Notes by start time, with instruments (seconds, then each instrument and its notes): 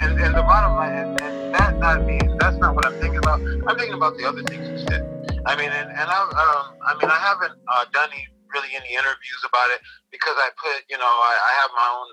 Already playing: analog synth bass C#2, ambient pad C#3 B3 C#4 D#5, tine electric piano B3 D#4 E4 D#5
0.34 analog synth bass F#1, ambient pad F#3 G#4 A#4 C#5, tine electric piano E5
1.16 tine electric piano C#5, finger snap
1.58 analog synth bass G#1, tine electric piano E3 G#3 A#3 D#4, kick
1.98 analog synth bass A#1, tine electric piano A#4
2.20 kick
2.41 kick
2.61 analog synth bass B1
2.80 tine electric piano A#4, finger snap
3.02 analog synth bass C#2
3.23 analog synth bass C#2, ambient pad C#3 B3, finger snap, kick
3.63 tine electric piano B4
4.45 tine electric piano E3 B3 D#4 C#5, finger snap
4.86 tine electric piano D#5, kick
5.29 kick
5.61 tine electric piano F#5
5.68 tine electric piano E5
6.09 tine electric piano C#5, finger snap
6.31 kick
6.53 finger snap
6.92 tine electric piano F#3 A#3 C4 C5, ambient pad G#3 F#4 A#4 C5
7.76 finger snap
8.16 kick
8.78 kick
8.99 kick
9.41 finger snap
9.60 kick
9.81 kick